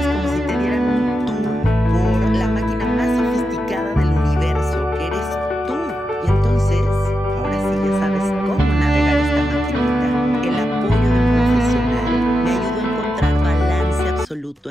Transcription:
Already playing: D2 D3 D4 F#4 A4 D5 A5
0.10 D3
0.29 D3
0.48 A3 B3
0.68 D3
0.87 D3
1.08 D3
1.26 D3
1.31 A3
1.46 D3
1.64 A1 A3 B4 E5 B5
1.68 A3
1.85 E4
2.05 A3
2.24 E4
2.43 A3
2.62 E4
2.81 A3 B3
3.00 E4
3.19 A3
3.38 E4
3.58 A3
3.77 E4
3.96 D2 D3 A4 D5 F#5 D6
4.16 A3
4.36 F#4
4.55 A4
4.73 F#4
4.92 A4
5.11 A3
5.31 D5
5.50 F#4
5.70 A4
5.90 F#4
6.09 A4
6.27 G1 G3 B4 D5 G5 D6
6.48 G3
6.67 G3
6.86 G3
7.05 G3
7.24 G3
7.45 G3 D4
7.64 G3
7.82 G3
8.01 G3
8.21 G3
8.40 G3
8.58 D2 D3 A3 D4 F#4 A4 F#5
8.79 D3
8.98 D3
9.17 D3 A3 D4 F#4
9.36 D3 A3 D4 F#4
9.55 D3 A3 D4 F#4
9.74 D3 A3 B3 D4 F#4
9.94 D3
10.14 D3
10.33 D3 A3 D4 F#4
10.51 D3 A3 D4 F#4
10.71 D3 A3 D4 F#4
10.90 A1 A2 E3 A3 B3 E4 E5 B5 C6
11.11 A3
11.30 A3
11.48 A3 B3 C4 E4
11.68 E3 A3 B3 C4 E4
11.87 A3 B3 C4 E4
12.06 A2 E3 B3 E4
12.26 A3
12.45 A3
12.64 A3 B3 C4 E4
12.83 E3 A3 B3 C4 E4
13.03 A3 B3 C4 E4
13.22 D2 D3 A3 D4 F#4 D5 F#5 D6
13.42 A3
13.61 F#4
13.80 A3 D4 F#4 A4
13.99 D3 A3 D4 F#4
14.18 A3 D4 F#4 A4

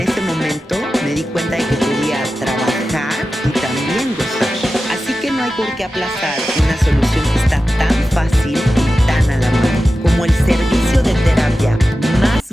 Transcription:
Already playing: A3 E4 G4 B4 C5, riser
0.07 E4, snare, open hi-hat
0.18 A4
0.29 E4, snare, closed hi-hat
0.40 C4, snare
0.49 kick, closed hi-hat
0.72 A3, closed hi-hat, high conga
0.83 A3 C4 E4 G4 A4
0.94 G3, snare, closed hi-hat
1.05 snare
1.16 closed hi-hat, high conga
1.37 A3, kick, closed hi-hat
1.48 high conga
1.59 A3, snare, closed hi-hat
1.70 snare, low conga
1.81 E4, snare, closed hi-hat
1.92 A4, snare
2.03 E4, kick, closed hi-hat
2.13 C4, snare
2.24 kick, closed hi-hat
2.36 closed hi-hat
2.46 A3, closed hi-hat, high conga
2.57 A3 C4 E4 G4 A4, snare
2.67 G3, snare, closed hi-hat
2.79 snare
2.89 kick, closed hi-hat, high conga
3.11 A3, kick, closed hi-hat
3.23 high conga
3.33 A3, kick, closed hi-hat
3.44 kick, low conga
3.55 E4, snare, open hi-hat
3.66 A4
3.77 E4, snare, closed hi-hat
3.88 C4, snare
3.99 kick, closed hi-hat
4.20 A3, kick, closed hi-hat, high conga
4.31 A3 C4 E4 G4 A4
4.41 G3, snare, closed hi-hat
4.53 snare
4.63 snare, open hi-hat, high conga
4.74 snare, open hi-hat
4.86 A3
5.07 A3
5.29 E4
5.40 A4
5.51 E4
5.62 C4
5.72 reverse cymbal
5.94 A3
6.05 A3
6.16 G3
6.38 snare
6.48 snare
6.59 A1 A3 E4 G4 B4 C5, kick, closed hi-hat, crash
6.70 muted conga, high conga
6.82 A3, kick, closed hi-hat
6.91 A1, kick, low conga
7.03 E4, snare, open hi-hat, muted conga
7.14 A4
7.24 A1 E4, snare, closed hi-hat, muted conga
7.35 C4, snare
7.46 kick, closed hi-hat
7.57 muted conga
7.68 A3, closed hi-hat, high conga
7.79 A3 C4 E4 G4 A4, muted conga
7.90 G3, snare, closed hi-hat
8.00 snare
8.11 A1, closed hi-hat, muted conga, high conga
8.33 A1 A3, kick, closed hi-hat, muted conga
8.44 high conga
8.55 A3, snare, closed hi-hat
8.66 A1, snare, muted conga, low conga
8.77 E4, snare, closed hi-hat
8.87 A4, snare, muted conga
8.98 A1 E4, kick, closed hi-hat
9.09 C4, snare
9.20 kick, closed hi-hat, muted conga
9.31 closed hi-hat
9.42 A3, closed hi-hat, muted conga, high conga
9.52 A3 C4 E4 G4 A4, snare
9.63 G3, snare, closed hi-hat
9.74 snare, muted conga
9.85 kick, closed hi-hat, high conga
9.96 muted conga
10.06 A1 A3, kick, closed hi-hat
10.18 high conga
10.28 A3, kick, closed hi-hat, muted conga
10.40 A1, kick, low conga
10.50 E4, snare, open hi-hat, muted conga
10.61 A4
10.72 A1 E4, snare, closed hi-hat
10.83 C4, snare, muted conga
10.94 kick, closed hi-hat
11.04 snare, closed hi-hat, muted conga
11.16 A3, snare, high conga
11.26 A3 C4 E4 G4 A4, kick, closed hi-hat
11.37 G3, snare, closed hi-hat, muted conga
11.49 snare
11.59 A1, closed hi-hat, muted conga, high conga
11.81 A1 A3, kick, closed hi-hat
11.92 muted conga, high conga
12.02 A3, snare, closed hi-hat
12.14 A1, snare, muted conga, low conga
12.24 E4, snare, closed hi-hat
12.35 A4, snare

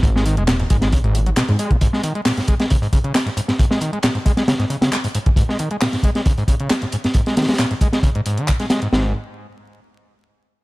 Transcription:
0.03 G#1 G#2, kick, closed hi-hat
0.16 G#3, snare
0.26 D#3, closed hi-hat
0.37 D#1 G#3, closed hi-hat
0.48 A#2, snare, clap, closed hi-hat
0.60 G#2, closed hi-hat
0.70 G#1 G#3, kick, closed hi-hat
0.81 G#3, snare, closed hi-hat
0.92 C#3, kick, closed hi-hat
1.04 G#1 G#2, closed hi-hat
1.15 A#2, closed hi-hat
1.26 F#3, closed hi-hat
1.36 B2, snare, clap, closed hi-hat
1.49 F#2 G#2, closed hi-hat
1.59 G#3, closed hi-hat
1.71 G#2, kick, closed hi-hat
1.81 G#2, kick, closed hi-hat
1.93 G#3, snare
2.03 D#3, closed hi-hat
2.15 G#3, closed hi-hat
2.25 A#2, snare, clap, closed hi-hat, open hi-hat
2.37 G#2, snare, closed hi-hat
2.48 G#3, kick, closed hi-hat
2.60 G#3, snare, closed hi-hat
2.70 C#3, kick, closed hi-hat
2.82 G#2, closed hi-hat
2.93 C#3, kick, closed hi-hat
3.04 C#3, closed hi-hat
3.14 G#3, snare, clap, closed hi-hat
3.26 G#2, snare, closed hi-hat
3.37 G#2, closed hi-hat
3.48 G#2, snare, closed hi-hat
3.59 G#2, kick, closed hi-hat
3.71 G#3, snare
3.81 D#3, closed hi-hat
3.93 G#3, closed hi-hat
4.03 A#2, snare, clap, closed hi-hat
4.15 G#2, closed hi-hat
4.25 G#3, kick, closed hi-hat
4.37 G#3, snare, closed hi-hat
4.48 C#3, snare, closed hi-hat
4.59 G#2, snare, closed hi-hat
4.70 C#3, closed hi-hat
4.81 C#3, snare, closed hi-hat
4.92 G#3, snare, clap, closed hi-hat
5.04 G#2, closed hi-hat
5.15 G#2, closed hi-hat
5.26 G#2, kick, closed hi-hat
5.36 G#2, kick, closed hi-hat
5.49 G#3, snare
5.59 D#3, closed hi-hat
5.71 G#3, closed hi-hat
5.81 A#2, snare, clap, closed hi-hat, open hi-hat
5.93 G#2, snare, closed hi-hat
6.03 G#3, kick, closed hi-hat
6.15 G#3, snare, closed hi-hat
6.26 C#3, kick, closed hi-hat
6.37 G#2, closed hi-hat
6.48 C#3, kick, closed hi-hat
6.60 C#3, closed hi-hat
6.70 G#3, snare, clap, closed hi-hat
6.81 G#2, snare, closed hi-hat
6.92 G#2, closed hi-hat
7.04 G#2, snare, closed hi-hat
7.14 G#2, kick, closed hi-hat
7.26 G#3, snare, closed hi-hat
7.37 D#3, snare, closed hi-hat, open hi-hat
7.42 snare, open hi-hat
7.47 G#3, snare, closed hi-hat, open hi-hat
7.54 snare, open hi-hat
7.59 A#2, snare, clap, closed hi-hat
7.71 G#2, closed hi-hat
7.81 G#3, kick, closed hi-hat
7.93 G#3, snare, closed hi-hat
8.03 C#3, kick, closed hi-hat
8.15 G#2, closed hi-hat
8.26 G#2, closed hi-hat
8.38 D#3, closed hi-hat
8.48 C#3, kick, clap, closed hi-hat
8.60 G#3, snare, closed hi-hat
8.70 G#3, snare, closed hi-hat
8.82 G#2, closed hi-hat
8.92 G#1 G#2, snare

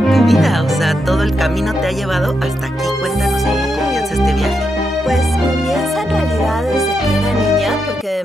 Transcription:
0.02 G2 C4 D#4
0.18 A#3
0.34 D#3 C4 G4 C5 D#5
0.52 C3
0.68 G2 D3 D4 G4 B4 D5
1.03 C2 C3 D#4
1.38 D#4 G4 C5 D#5
1.74 D4 G4 C5 D#5
1.91 C4
2.08 C2 D#4
2.25 G4
2.42 F4 G4 C5 D#5
2.61 D#4
2.78 G4 G#4 C5 D#5 C6
2.95 G4
3.12 C2 G4 G5
3.45 G3 D#4 G#4 G#5
3.78 G3 D#4 G4 G5
4.10 C2 G4 G5
4.42 G3 D#4 F4 F5
4.59 D#4 D#5
4.77 G3 D#4
5.07 D#2 D#3 G4 G5
5.39 G3 C4 F4 F5
5.73 G3 C4 D#4 D#5
6.05 D#2 D#4 D#5
6.38 G3 C4
6.70 G3 C4 G4 G5
7.01 G1 G2 D4 D5
7.34 G3 A#3 D#4 D#5
7.67 G3 A#3 D4 D5
7.98 D4

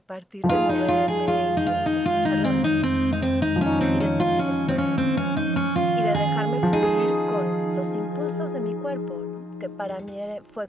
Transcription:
0.44 F3
0.49 F2 D#3 G#3 D#4 F4
0.54 G#4
0.69 D#4
0.88 F4
1.08 G#4
1.28 F4
1.57 D#4
1.66 F4
1.86 D#4
2.06 F4
2.25 D#4
2.44 C4
2.64 D#4
2.83 C4
3.13 D#4
3.22 C4
3.42 D#4
3.56 F3
3.61 F3 C#4
3.66 D#4
3.81 C4
4.00 C#4
4.20 F4
4.39 C#4
4.68 C4
4.78 C#4
4.98 C4
5.17 C#4
5.37 D#4
5.56 C#4
5.76 F4
6.15 G#4
6.63 F3
6.73 F3 D#4 G#4
6.83 G#4

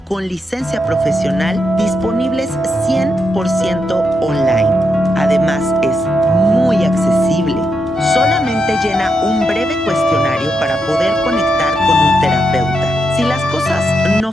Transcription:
0.60 D2
0.84 A2
1.08 F#3
1.33 D4
1.56 E4
1.79 B4
2.03 E4
2.25 D4
2.48 D2
2.72 A2
2.95 F#3
3.17 D4
3.38 E4
3.60 B4
3.82 E4
4.05 D4
4.28 D2
4.50 A2
4.72 F#3
4.94 C#4
5.15 E4
5.36 A4
5.61 E4
5.82 C#4
6.05 D2
6.27 A2
6.51 F#3
6.74 C#4
6.97 E4
7.22 A4
7.47 E4
7.72 C#4
7.98 D2 F#5
8.22 A2
8.45 A3 G5
8.70 C#4
8.93 E4 F#5
9.17 A4
9.40 E4 E5
9.64 C#4
9.86 D2 D5
10.10 A2
10.35 A3 C#5
10.58 C#4
10.82 E4
11.07 A4
11.31 E4 D5
11.55 C#4
11.78 F#2 A5
12.01 C#3
12.25 A3 F#5
12.49 C#4
12.73 F#4 E5
12.96 A4
13.20 F#4 D5
13.42 C#4
13.65 F#2 E5
13.87 C#3
14.10 A3

